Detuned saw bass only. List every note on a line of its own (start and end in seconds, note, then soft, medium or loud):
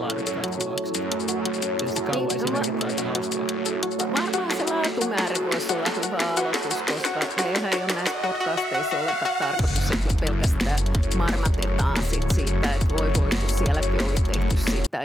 0.00 0.26 F#1 loud
0.27 0.59 F#2 medium
0.95 1.44 F#2 medium
1.46 1.61 F#1 loud
1.62 2.12 F#2 loud
2.47 2.97 F#1 loud
2.98 3.31 F#2 medium
3.32 3.81 F#1 medium
4.00 4.15 F#1 medium
4.17 4.32 F#1 medium
4.34 4.83 F#2 loud
5.18 5.68 F#1 loud
5.69 6.02 F#2 loud
6.37 6.87 F#2 loud
6.88 7.04 F#1 loud
7.05 7.54 F#2 loud
7.90 8.23 F#1 loud
9.59 10.93 F#1 medium
10.95 11.92 F#1 loud
11.92 12.29 E1 loud
12.30 13.65 F#1 loud
13.66 14.60 F#1 medium
14.60 14.87 F1 medium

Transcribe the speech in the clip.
laadukkaat kuvaukset. Tietysti kauhuesimerkit niin, on aika hauskoja. Varmaan se laatumäärä voisi olla hyvä aloitus, koska meidän ei ole näissä podcasteissa ollenkaan tarkoitus, että me pelkästään marmatetaan sit siitä, että voi voi, kun sielläkin oli tehty sitä